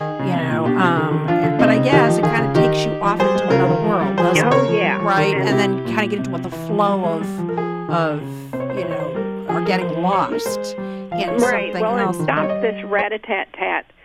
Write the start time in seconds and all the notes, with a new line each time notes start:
Already playing: D#4 G#4
0.19 C#3
0.36 C3
0.49 A#2
0.64 B2 D4 G4
0.80 C3
0.97 D3
1.11 D#3
1.27 F3 D4 F4
1.43 D3
1.59 C3 C4 D#4
1.74 C#3
1.92 D#3 D#4 G4
2.07 F3
2.23 D#3 F4 G#4
2.38 C#3
2.55 D#3 D#4 G4
3.02 F3
3.19 G3 G#4 C5
3.35 G#3
3.50 C#3 F4 A#4
3.67 D#3
3.83 F3
4.01 G3
4.18 F3 G#4 C5
4.35 D#3
4.50 C#3 A#4 C#5
4.67 F3
4.83 G3
5.00 F3
5.17 D#3 G4 A#4
5.35 C#3
5.50 C3 E4 G4
5.85 A#2
6.19 C3
6.52 E3
6.69 F3
6.86 G3
7.03 G#3
7.21 G3
7.38 F3
7.49 A#4
7.56 F3 G#4
7.88 D#3
8.21 C#3
8.53 C3 C5
8.60 C#5
8.70 C5
8.77 C#5
8.83 E3 C5
8.91 C#5
9.00 C5
9.15 G3 A#4
9.48 F3 G#4
9.66 A#4
9.81 C5
10.12 C#5
10.32 A#4
10.46 G#3 C5
10.78 G3
11.11 F3 F5
11.28 C#5
11.41 G#3 C5
11.88 G3
12.03 F3
12.19 D#3
12.36 G3 D#5
12.43 C#5
12.49 D#5
12.99 C#5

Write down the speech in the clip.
you know. Um, but I guess it kind of takes you off into another world, doesn't Oh, it? yeah. right. And- And, then kind of get into what the flow of of you know are getting lost in right. something well, else. it stops this rat-a-tat-tat